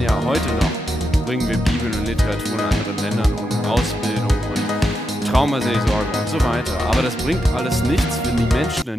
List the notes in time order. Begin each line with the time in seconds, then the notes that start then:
Already playing: D#3 F#3 A#3
0.08 D#2 D#4 F4 F#4 A#4 D#5, kick, closed hi-hat, tambourine
0.22 A#3, closed hi-hat, tambourine
0.35 D#1 F#3, snare, closed hi-hat, tambourine
0.48 D#1 F3 F4 F#4 A#4 D#5, closed hi-hat, tambourine
0.61 D#2 D#4, kick, snare, closed hi-hat, tambourine
0.74 A#3, closed hi-hat, tambourine
0.87 D#1 F#3, closed hi-hat, tambourine
1.01 D#1 F3, closed hi-hat, tambourine
1.14 D#2 D#4, kick, closed hi-hat, tambourine
1.27 A#3, closed hi-hat, tambourine
1.40 D#1 F#3, tambourine
1.53 D#1 F3, closed hi-hat, high tom, tambourine
1.67 D#2 D#4, kick, snare, closed hi-hat, tambourine
1.80 A#3, closed hi-hat, tambourine
1.93 D#1 F#3, closed hi-hat, tambourine
2.06 D#1 F3, closed hi-hat, tambourine
2.19 G#1 G#3 B3 D#4 G#4 B4 D#5, kick, closed hi-hat, tambourine
2.32 D#4, closed hi-hat, tambourine
2.45 G#2 B3, closed hi-hat, tambourine
2.58 G#2 G#3 D#4 G#4 B4 D#5, closed hi-hat, tambourine
2.71 G#1 G#4, kick, snare, closed hi-hat, tambourine
2.85 D#4, closed hi-hat, tambourine
2.98 G#2 B3, closed hi-hat, tambourine
3.11 G#2 G#3, closed hi-hat, high tom, tambourine
3.24 G#1 G#4, kick, closed hi-hat, tambourine
3.38 D#4, closed hi-hat, tambourine
3.51 G#2 B3, high tom, tambourine
3.64 G#2 G#3, closed hi-hat, tambourine
3.77 G#1 G#4, kick, snare, closed hi-hat, tambourine
3.90 D#4, closed hi-hat, tambourine
4.03 G#2 B3, closed hi-hat, tambourine
4.16 G#2 G#3, closed hi-hat, high tom, tambourine
4.30 G#1 D#4 G#4 B4 D#5, kick, closed hi-hat, tambourine
4.43 D#4, closed hi-hat, tambourine
4.56 G#2 B3, snare, closed hi-hat, tambourine
4.69 G#2 G#3 D#4 G#4 B4 D#5, closed hi-hat, tambourine
4.82 G#1 G#4, kick, snare, closed hi-hat, tambourine
4.95 D#4, closed hi-hat, tambourine
5.09 G#2 B3, closed hi-hat, tambourine
5.22 G#2 G#3, closed hi-hat, tambourine
5.35 G#1 G#4, kick, closed hi-hat, tambourine
5.48 D#4, closed hi-hat, tambourine
5.61 G#2 B3 D#4 G#4 B4 D#5, tambourine
5.74 G#2 G#3 D#4 G#4 B4 D#5, closed hi-hat, high tom, tambourine
5.87 G#1 G#4, kick, snare, closed hi-hat, tambourine
6.01 D#4, closed hi-hat, tambourine
6.14 G#2 B3 D#4 G#4 B4 D#5, closed hi-hat, tambourine
6.27 G#2 G#3, closed hi-hat, tambourine
6.40 D#2 D#3 F#3 A#3 D#4 F4 F#4 A#4 D#5 F5, kick, closed hi-hat, tambourine
6.53 A#3, closed hi-hat, tambourine
6.66 D#1 F#3, closed hi-hat, tambourine
6.79 D#1 F3 F4 F#4 A#4 D#5, closed hi-hat, tambourine
6.93 D#2 D#4, kick, snare, closed hi-hat, tambourine
7.06 A#3, closed hi-hat, tambourine
7.19 D#1 F#3, closed hi-hat, tambourine
7.32 D#1 F3, closed hi-hat, high tom, tambourine
7.45 D#2 D#4, kick, closed hi-hat, tambourine
7.58 A#3, closed hi-hat, tambourine
7.71 D#1 F#3, high tom, tambourine
7.85 D#1 F3, closed hi-hat, tambourine
7.98 D#2 D#4, kick, snare, closed hi-hat, tambourine
8.11 A#3, closed hi-hat, tambourine
8.24 D#1 F#3, closed hi-hat, tambourine
8.37 D#1 F3, closed hi-hat, high tom, tambourine
8.51 D#2 G#3 D#4 F4 F#4 A#4 D#5, kick, closed hi-hat, tambourine
8.64 A#3, closed hi-hat, tambourine
8.77 D#1 F#3, snare, closed hi-hat, tambourine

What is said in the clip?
ja heute noch, bringen wir Bibeln und Literatur in anderen Ländern und Ausbildung und, und Traumaseelsorge und so weiter. Aber das bringt alles nichts, wenn die Menschen